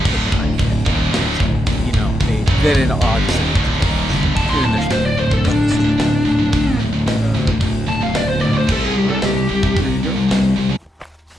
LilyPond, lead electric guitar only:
\new Staff \with { instrumentName = "Lead electric guitar" } { \time 4/4 \tempo 4 = 111 r1 | r1 | a''16 c'''16 a''16 f''16 c''16 d''16 c''16 a'16 d'8 d'4.~ | d'8 r2 a''16 f''16 d''16 c''16 d''16 c''16 |
a'16 gis'16 g'16 a'16 g'4 r2 | }